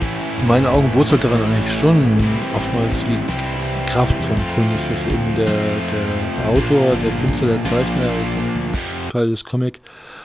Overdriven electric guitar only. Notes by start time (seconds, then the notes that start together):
0.01 A2 E3 A3 C#4 E4
1.10 A2 E3 A3 C#4 E4
2.20 C3 E3 G3 C4 E4
3.29 C3 E3 G3 C4 E4
4.38 F3 A3 C4 F4
5.47 F3 A3 C4 F4
6.56 A#2 F3 A#3 D4 F4
7.65 A#2 F3 A#3 D4 F4
8.74 F2 C3 F3